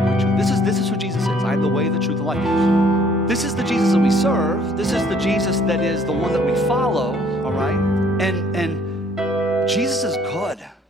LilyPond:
<<
  \new Staff \with { instrumentName = "Harp" } { \time 6/8 \key g \major \tempo 4. = 48 << { <fis'' g''>4. b''4. | a''4. g''4. | e''4 c''8 b'4 a'8 | g'4. e''4 fis''8 | } \\ { r2. | r2. | r2. | r4. <g' b'>4. | } >> }
  \new Staff \with { instrumentName = "Harp" } { \time 6/8 \key g \major <b, g b g'>4. <b, g b g'>4. | <e, g b g'>4. <e, g b g'>4. | <c, a c' g'>4. <d, a c' fis'>4. | <g, g b d'>2. | }
>>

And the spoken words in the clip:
Way, truth. This is, this is who Jesus is. I am the way, the truth, and life. This is the Jesus that we serve. This is the Jesus that is the one that we follow, all right? And, and Jesus is good.